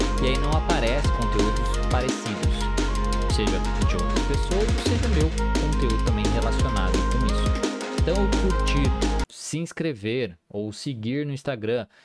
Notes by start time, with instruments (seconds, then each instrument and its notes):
Already playing: sub bass F#1, analog synth pad G#3 F4 A#4, muted trumpet C5
0.00 snare, closed hi-hat, ride
0.18 muted trumpet C#5, closed hi-hat, ride
0.27 closed hi-hat
0.35 snare, closed hi-hat, ride
0.44 closed hi-hat, ride
0.52 muted trumpet G#4, kick, closed hi-hat, ride
0.62 sub bass F#1
0.70 snare, closed hi-hat, ride
0.87 muted trumpet A#4, snare, closed hi-hat, ride
0.97 snare
1.04 sub bass F#1, muted trumpet C5, kick, closed hi-hat, ride
1.14 snare
1.22 closed hi-hat, ride
1.31 snare
1.39 muted trumpet C5, snare, closed hi-hat, ride
1.56 closed hi-hat, ride
1.66 closed hi-hat
1.74 muted trumpet D#5, closed hi-hat, ride
1.83 snare, closed hi-hat
1.90 kick, snare, closed hi-hat, ride
2.00 snare
2.09 snare, closed hi-hat, ride
2.26 snare, closed hi-hat, ride
2.35 snare
2.43 sub bass F#1, kick, closed hi-hat, ride
2.52 snare
2.61 muted trumpet A#4, closed hi-hat, ride
2.77 snare, closed hi-hat, ride
2.89 muted trumpet C#5
2.95 muted trumpet C5, closed hi-hat, ride
3.04 closed hi-hat
3.13 snare, closed hi-hat, ride
3.22 closed hi-hat, ride
3.30 muted trumpet G#4, kick, closed hi-hat, ride
3.39 sub bass F#1
3.47 snare, closed hi-hat, ride
3.65 muted trumpet A#4, snare, closed hi-hat, ride
3.74 snare
3.81 sub bass F#1, muted trumpet C#5, kick, closed hi-hat, ride
3.90 muted trumpet D#5, snare
3.96 muted trumpet C#5, closed hi-hat, ride
4.08 snare
4.16 muted trumpet A#4, snare, closed hi-hat, ride
4.34 kick, closed hi-hat, ride
4.43 closed hi-hat
4.51 snare, closed hi-hat, ride
4.60 snare, closed hi-hat, ride
4.68 kick, snare, closed hi-hat, ride
4.78 snare, closed hi-hat, ride
4.85 sub bass F#2, snare, closed hi-hat, ride
4.95 kick, snare, ride
5.03 sub bass C#2, snare, closed hi-hat, ride
5.12 snare, ride
5.20 sub bass G#1, analog synth pad G#3 C4 A#4, kick, closed hi-hat, ride
5.30 snare
5.38 muted trumpet A#4, closed hi-hat, ride
5.55 snare, closed hi-hat, ride
5.73 muted trumpet C5, closed hi-hat, ride
5.82 closed hi-hat
5.90 snare, closed hi-hat, ride
5.99 closed hi-hat, ride
6.07 muted trumpet G#4, kick, closed hi-hat, ride
6.17 sub bass G#1
6.24 snare, closed hi-hat, ride
6.42 muted trumpet A#4, snare, closed hi-hat, ride
6.51 snare
6.59 sub bass G#1, muted trumpet C5, kick, closed hi-hat, ride
6.69 snare
6.76 closed hi-hat, ride
6.86 snare
6.94 muted trumpet C5, snare, closed hi-hat, ride
7.11 closed hi-hat, ride
7.21 closed hi-hat
7.29 muted trumpet D#5, closed hi-hat, ride
7.38 snare, closed hi-hat
7.46 kick, snare, closed hi-hat, ride
7.55 snare
7.63 snare, closed hi-hat, ride
7.80 snare, closed hi-hat, ride
7.90 snare
7.98 sub bass G#1, kick, closed hi-hat, ride
8.08 snare
8.15 muted trumpet A#4, closed hi-hat, ride
8.32 snare, closed hi-hat, ride
8.50 muted trumpet C5, closed hi-hat, ride
8.59 closed hi-hat
8.68 snare, closed hi-hat, ride
8.76 closed hi-hat, ride
8.85 muted trumpet G#4, kick, closed hi-hat, ride
8.94 sub bass G#1
9.01 snare, closed hi-hat, ride
9.19 muted trumpet A#4, snare, closed hi-hat, ride